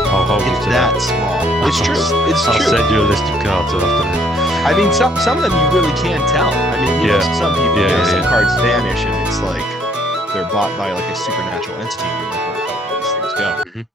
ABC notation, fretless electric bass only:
X:1
M:4/4
L:1/8
Q:"Swing" 1/4=176
K:A
V:1 name="Fretless electric bass" clef=bass
B,,,8 | E,,8 | D,,8 | E,,8 |
B,,,8 | E,,8 | B,,,4 A,,,4 | z8 |
z8 | z8 |]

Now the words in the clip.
I'll hold you to that, that. small. It's I'll true. It's I'll true. send you a list of cards after this. I mean, some some of them you really can tell. I mean, you know, some people, Yeah, you know, yeah, some yeah. cards vanish and it's like they're bought by like a supernatural entity, and you're like, where the hell did these things go? Mhm.